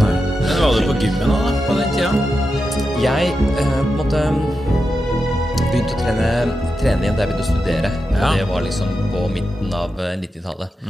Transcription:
Already playing: F#1 A3 C#4 F#4 A4 C#5 F#5 F#6
0.18 F#2
0.40 F#1 F#2 F#3 A4, taiko mid
0.61 F#2, taiko
0.82 F#1 F#2 F#3 B4
1.04 F#2, taiko mid
1.25 C#2 C#3 F3 G#3 C#4 G#4 C#5 F5 G#5 F6, taiko
1.48 C#2
1.68 C#2 C#3 A4 B5, taiko mid
1.90 C#2
2.11 C#2 G#4
2.32 C#2, taiko mid
2.53 C#2 D#5 D#6, taiko mid
2.76 C#2
2.97 C#2 C#3 G#3 C#4 F4 G#4 C#5 C#6
3.19 C#2
3.39 C#2 A4, taiko
3.62 C#2
3.82 C#2 C#3 G#4, taiko mid
4.04 C#2, taiko
4.25 C#2 C#3 A4 G#5
4.46 C#2, taiko mid
4.68 E1 E2 G#2 E3 G#3 B3 G#4 B4 E5 G#5 B5, taiko
4.90 E2
5.11 E1 E2 E3
5.33 E2
5.54 E1 E2 C#5
5.76 E2
5.96 E2 F#4 B4 F#5 F#6
6.19 E2
6.39 E2 G#2 G#3 B3 G#4 E5 E6
6.62 E2
6.82 E1 E2 A4, taiko
7.04 E2
7.25 E1 E2 E3 B4
7.47 E2, taiko
7.68 E1 E2 E3 C#5
7.90 E2
8.09 G#1 G#2 G#3 B3 G#4 B4 D#5 D#6, taiko
8.34 G#2
8.54 G#1 G#2 G#3
8.75 G#2
8.96 G#1 G#2
9.18 G#2
9.40 G#2
9.61 G#2

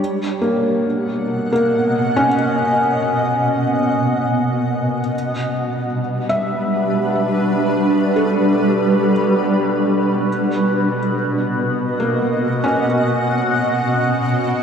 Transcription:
Already playing: B2 C#5
0.00 B2 F#4
0.19 F#5
0.41 A#3
0.81 D#5
1.52 A#3
2.16 C#4
5.14 G3
5.40 B4
5.53 D4
6.29 E5
8.16 A4
10.28 B2
10.92 D#5
11.40 F#5
12.00 A#3 B3
12.64 A#3 C#4

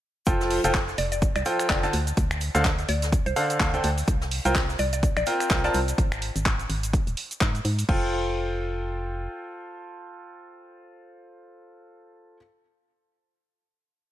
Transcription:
0.26 F1 F3 F4 A4 C5 G5, kick, closed hi-hat, cabasa, shaker
0.41 snare, cabasa
0.50 open hi-hat
0.64 F1 F3 F4 A4 C5 G5, closed hi-hat, cabasa
0.74 kick, snare, clap, closed hi-hat, cabasa, shaker
0.87 snare, cabasa
0.98 F1 D5, open hi-hat, shaker
1.12 D5, closed hi-hat, cabasa
1.22 kick, closed hi-hat, cabasa, shaker
1.36 C2 D5, finger snap, closed hi-hat, cabasa
1.45 F3 F4 A4 C5 G5, open hi-hat, shaker
1.59 finger snap, closed hi-hat, cabasa
1.69 F1 D3 F4 A4 D5 G5, kick, snare, clap, closed hi-hat, cabasa, shaker
1.83 D3 F4 A4 C5 D5 A5, snare, closed hi-hat, cabasa
1.93 D2, open hi-hat, shaker
2.07 closed hi-hat, cabasa
2.17 D2, kick, closed hi-hat, cabasa, shaker
2.31 finger snap, closed hi-hat, cabasa
2.41 open hi-hat, shaker
2.55 D2 D3 D4 A4 C5 F5, snare, closed hi-hat, cabasa
2.64 kick, snare, clap, closed hi-hat, cabasa, shaker
2.79 closed hi-hat, cabasa
2.89 D2 D5, open hi-hat, shaker
3.02 snare, closed hi-hat, cabasa
3.12 kick, closed hi-hat, cabasa, shaker
3.26 C2 C5, closed hi-hat, cabasa
3.36 D3 D4 A4 C5 F5, open hi-hat, shaker
3.50 closed hi-hat, cabasa
3.60 D2 D3 D4 A4 C5 F5, kick, snare, clap, closed hi-hat, cabasa, shaker
3.74 D3 D4 A4 C5 G5, closed hi-hat, cabasa
3.84 D2, open hi-hat, shaker
3.98 open hi-hat, cabasa
4.08 C2, kick, closed hi-hat, cabasa, shaker
4.21 snare, cabasa
4.31 open hi-hat
4.45 C2 C4 F4 A#4 C5 G5, closed hi-hat, cabasa
4.55 kick, snare, clap, closed hi-hat, cabasa, shaker
4.69 snare, cabasa
4.79 C2 D5, open hi-hat, shaker
4.93 D5, closed hi-hat, cabasa
5.03 kick, closed hi-hat, cabasa, shaker
5.17 A#1 D5, finger snap, closed hi-hat, cabasa
5.26 C4 F4 A#4 C5 G5, open hi-hat, shaker
5.40 finger snap, closed hi-hat, cabasa
5.50 C2 C4 F4 A#4 C5 G5, kick, snare, clap, closed hi-hat, cabasa, shaker
5.64 C4 F4 A#4 C5 D5 A5, snare, closed hi-hat, cabasa
5.74 C2, open hi-hat, shaker
5.88 closed hi-hat, cabasa
5.98 G#1, kick, closed hi-hat, cabasa
6.12 finger snap, closed hi-hat, cabasa
6.22 open hi-hat
6.36 G#1, closed hi-hat, cabasa
6.46 kick, clap, closed hi-hat, cabasa
6.59 closed hi-hat, cabasa
6.69 G#1, open hi-hat
6.83 closed hi-hat, cabasa
6.93 kick, closed hi-hat, cabasa
7.07 D#1, closed hi-hat, cabasa
7.17 open hi-hat
7.31 closed hi-hat, cabasa
7.41 G#2, kick, clap, closed hi-hat, cabasa
7.55 closed hi-hat, cabasa
7.65 G#2, open hi-hat
7.79 open hi-hat, cabasa
7.89 F1 F4 A4 C5 G5, kick, crash

